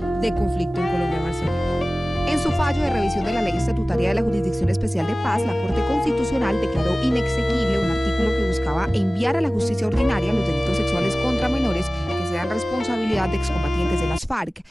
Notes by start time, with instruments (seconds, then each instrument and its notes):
Already playing: upright bass F1, steel-string acoustic guitar D#4
0.02 steel-string acoustic guitar F4
0.36 upright bass C2, steel-string acoustic guitar F2
0.74 steel-string acoustic guitar F4, fiddle G4
1.08 steel-string acoustic guitar D#4, fiddle A4
1.42 upright bass F1, steel-string acoustic guitar F2 F4
1.47 fiddle C5
1.81 steel-string acoustic guitar D#4, fiddle D5
2.15 steel-string acoustic guitar F4
2.48 upright bass F1, steel-string acoustic guitar F2, fiddle F5
2.86 steel-string acoustic guitar A4, fiddle G5
3.22 steel-string acoustic guitar D#4, fiddle F5
3.55 upright bass C2, steel-string acoustic guitar C3 E4
3.92 steel-string acoustic guitar A#3
4.28 steel-string acoustic guitar E4
4.63 upright bass G2, steel-string acoustic guitar C3
4.99 steel-string acoustic guitar E4, fiddle G#4
5.35 steel-string acoustic guitar A#3, fiddle A#4
5.69 upright bass C2, steel-string acoustic guitar C3 E4, fiddle G#4
6.06 steel-string acoustic guitar A#3, fiddle A#4
6.41 steel-string acoustic guitar E4, fiddle C5
6.75 upright bass C2, steel-string acoustic guitar C3, fiddle D#5
7.11 steel-string acoustic guitar A#4, fiddle E5
7.47 steel-string acoustic guitar A#3
7.82 upright bass C2, steel-string acoustic guitar C3 E4
8.18 steel-string acoustic guitar A#3
8.52 steel-string acoustic guitar E4
8.86 upright bass G2, steel-string acoustic guitar C3
9.23 steel-string acoustic guitar A#4
9.59 steel-string acoustic guitar A#3
9.93 upright bass C2, steel-string acoustic guitar C3 E4, fiddle D5
10.30 steel-string acoustic guitar A#3
10.65 steel-string acoustic guitar E4
10.99 upright bass C2, steel-string acoustic guitar C3
11.36 steel-string acoustic guitar D3
11.71 steel-string acoustic guitar E3
12.05 upright bass F2, steel-string acoustic guitar F2 F4, fiddle D5
12.42 steel-string acoustic guitar D#4, fiddle C5
12.78 steel-string acoustic guitar F4, fiddle A4
13.12 upright bass C2, steel-string acoustic guitar F2, fiddle F4
13.49 steel-string acoustic guitar D#4
13.84 steel-string acoustic guitar D#4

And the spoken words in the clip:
de conflicto en Colombia, Marcela. En su fallo de revisión de la ley estatutaria de la Jurisdicción Especial de Paz, la Corte Constitucional declaró inexequible un artículo que buscaba enviar a la justicia ordinaria los delitos sexuales contra menores que sean responsabilidad de excombatientes de las FARC.